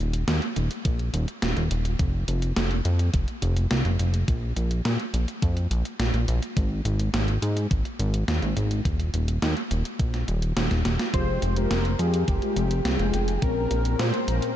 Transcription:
0.00 D#1
0.13 closed hi-hat
0.28 D#2, snare, closed hi-hat
0.42 closed hi-hat
0.56 D#1, closed hi-hat
0.71 closed hi-hat
0.85 A#1, kick, closed hi-hat
0.99 closed hi-hat
1.14 D#1, closed hi-hat
1.28 closed hi-hat
1.42 D#1, snare, closed hi-hat
1.57 D#1, closed hi-hat
1.71 D#1, closed hi-hat
1.85 closed hi-hat
1.99 F1, kick, closed hi-hat
2.28 F1, closed hi-hat
2.42 closed hi-hat
2.56 F1, snare, closed hi-hat
2.71 closed hi-hat
2.85 F2, closed hi-hat
2.99 closed hi-hat
3.14 F1, kick, closed hi-hat
3.28 closed hi-hat
3.42 F1, closed hi-hat
3.56 closed hi-hat
3.71 C2, snare, closed hi-hat
3.85 F1, closed hi-hat
3.99 F1, closed hi-hat
4.14 closed hi-hat
4.28 A#1, kick, closed hi-hat
4.56 A#1, closed hi-hat
4.71 closed hi-hat
4.85 A#2, snare, closed hi-hat
5.00 closed hi-hat
5.14 A#1, closed hi-hat
5.28 closed hi-hat
5.42 F2, kick, closed hi-hat
5.57 closed hi-hat
5.71 A#1, closed hi-hat
5.85 closed hi-hat
5.99 A#1, snare, closed hi-hat
6.14 A#1, closed hi-hat
6.28 A#1, closed hi-hat
6.42 closed hi-hat
6.57 G#1, kick, closed hi-hat
6.85 G#1, closed hi-hat
6.99 closed hi-hat
7.14 G#1, snare, closed hi-hat
7.28 closed hi-hat
7.42 G#2, closed hi-hat
7.57 closed hi-hat
7.71 G#1, kick, closed hi-hat
7.85 closed hi-hat
7.99 G#1, closed hi-hat
8.14 closed hi-hat
8.28 D#2, snare, closed hi-hat
8.42 G#1, closed hi-hat
8.57 G#1, closed hi-hat
8.71 closed hi-hat
8.85 D#1, kick, closed hi-hat
9.00 closed hi-hat
9.14 D#1, closed hi-hat
9.28 closed hi-hat
9.42 D#2, snare, closed hi-hat
9.57 closed hi-hat
9.71 D#1, closed hi-hat
9.85 closed hi-hat
9.99 A#1, kick, closed hi-hat
10.14 snare, closed hi-hat
10.28 D#1, closed hi-hat
10.42 closed hi-hat
10.57 D#1, snare, closed hi-hat
10.71 D#1, snare, closed hi-hat
10.85 D#1, snare, closed hi-hat
10.99 snare, closed hi-hat
11.14 F1 G#3 F4 G4 C5, kick, closed hi-hat
11.42 F1, closed hi-hat
11.50 C5
11.56 G#3 F4 G4 A#4, closed hi-hat
11.71 F1, snare, closed hi-hat
11.85 closed hi-hat
11.99 F2 G#3 F4 G4 G#4, closed hi-hat
12.14 closed hi-hat
12.28 F1 G4, kick, closed hi-hat
12.42 G#3 F4 G4, closed hi-hat
12.56 F1, closed hi-hat
12.71 closed hi-hat
12.85 C2 G#4, snare, closed hi-hat
12.99 F1 G#3 F4 G5, closed hi-hat
13.14 F1, closed hi-hat
13.28 closed hi-hat
13.42 A#1 A#2 C4 C#4 A#4, kick, closed hi-hat
13.71 A#1, closed hi-hat
13.85 A#2 C4 C#4 A#4, closed hi-hat
13.99 A#2 C5, snare, closed hi-hat
14.14 closed hi-hat
14.28 A#1 A#2 C4 C#4 A#4, closed hi-hat
14.42 closed hi-hat

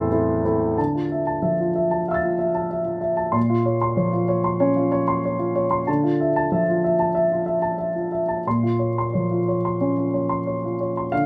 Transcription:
Already playing: E2 A2 C4 E4 A4 C5 C6 E6 A6
0.11 C4 E4 A4
0.45 C4 E4 A4
0.77 D3 A5
0.95 F4
1.12 E5
1.27 A5
1.42 F3 E5
1.60 F4
1.76 E5
1.91 A5
2.08 E5 F5 E6
2.14 A6
2.23 F4
2.39 E5
2.55 A5
2.71 E5
2.85 F4
3.01 E5
3.17 A5
3.32 A#2 C6
3.50 F4
3.66 C#5
3.81 C6
3.97 F3 C#5
4.13 F4
4.28 C#5
4.44 C6
4.60 C#4 C#5
4.76 F4
4.92 C#5
5.08 C6
5.25 C#5
5.39 F4
5.55 C#5
5.71 C6
5.87 D3 A5
6.03 F4
6.20 E5
6.36 A5
6.52 F3 E5
6.68 F4
6.84 E5
6.99 A5
7.15 E5
7.32 F4
7.46 E5
7.62 A5
7.78 E5
7.95 F4
8.12 E5
8.28 A5
8.47 A#2 C6
8.63 F4
8.79 C#5
8.98 C6
9.14 F3 C#5
9.31 F4
9.48 C#5
9.65 C6
9.81 C#4 C#5
9.97 F4
10.14 C#5
10.29 C6
10.47 C#5
10.65 F4
10.81 C#5
10.97 C6
11.12 D3 F5

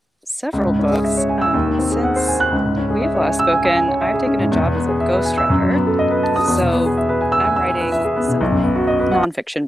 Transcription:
0.53 C#2
0.65 G#2
0.79 C#4
0.91 G#4
1.04 E5
1.17 C#5
1.29 G#5
1.41 E6
1.54 D#2
1.66 D#3
1.79 C4
1.91 G#4
2.03 F#5
2.16 C5
2.28 G#5
2.40 F#6
2.52 C#2
2.65 G#2
2.78 C#4
2.90 G#4
3.02 E5
3.14 C#5
3.27 G#5
3.39 E6
3.52 G#5
3.65 E6
3.76 G#5
3.88 C#5
4.01 E5
4.14 G#4
4.26 C#4
4.39 G#2
4.52 E2
4.63 B2
4.75 B3
4.88 G#4
5.00 E5
5.13 B4
5.25 G#5
5.38 E6
5.50 F#2
5.62 F#3
5.75 B3
5.87 A4
5.99 D#5
6.11 B4
6.23 A5
6.36 D#6
6.48 E2
6.61 B2
6.73 B3
6.86 G#4
6.97 E5
7.09 B4
7.21 G#5
7.32 E6
7.44 G#5
7.56 E6
7.68 G#5
7.80 B4
7.92 E5
8.05 G#4
8.16 B3
8.28 B2
8.41 B1
8.52 F#2
8.64 B3
8.75 F#4
8.87 D#5
9.00 B4
9.11 F#5

